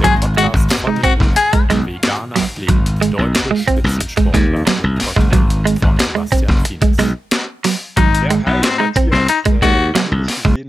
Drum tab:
HH |xxx-x-x-xxx-x-o-|xxx-x-x-xxx-x-o-|xxx-x-x-xxx-x-o-|xxx-x-x-xxx-x-o-|
SD |----o--o--o-o-o-|----o--o--o-o-o-|----o--o--o-o-o-|----o--o--o-o-o-|
BD |o--o--oo-o------|o-----o--oo----o|o--o--oo-o------|o-----o--oo----o|